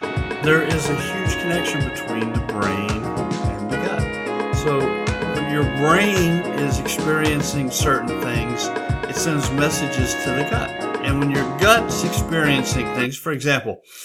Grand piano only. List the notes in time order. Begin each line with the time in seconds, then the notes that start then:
Already playing: F#3 A#3 C#4 D#4 E4 F4 G#4
0.43 F#3 A#3 C#4 D#4 F4
0.84 F#3 A#3 C#4 D#4 G#4
1.24 F#3 A#3 C#4 D#4 F4
1.52 F3 A#3 C#4 D#4 G#4
1.58 F#3
2.06 F#3 A#3 C#4 D#4 F#4
2.61 F#3 A#3 C#4 D#4 G#4
3.02 F#3 A#3 C#4 D#4 F#4
3.15 G#3 B3 C#4 D#4 F4
3.70 G#3 B3 C#4 D#4 G#4
4.24 G#3 B3 C#4 D#4 F4
4.79 G#3 B3 C#4 D#4 F4
5.20 G#3 B3 C#4 D#4 G#4
5.61 G#3 B3 C#4 D#4 F4
5.88 G#3 B3 C#4 D#4 G#4
6.43 G#3 B3 C#4 D#4 F4
6.97 G#3 B3 C#4 D#4 G#4
7.26 F4 B4
7.41 G#4 C#5
7.68 A#4 D#5
7.79 F#3 A#3 C#4 D#4 F4
8.06 F#3 A#3 C#4 D#4 F4
8.61 F#3 A#3 C#4 D#4 F5
9.15 F#3 A#3 C#4 D#4 F#4
9.57 F#3 A#3 C#4 D#4 G#4
9.97 F#3 A#3 C#4 D#4 F4
10.24 F#3 A#3 C#4 D#4 F4
10.79 F#3 A#3 C#4 D#4 G#4
11.34 F#3 A#3 C#4 D#4 F4
11.75 F#3 A#3 C#4 D#4 G#4
11.88 G#3 B3 C#4 D#4 F4
12.43 G#3 B3 C#4 D#4 F4
12.97 G#3 B3 C#4 D#4 F4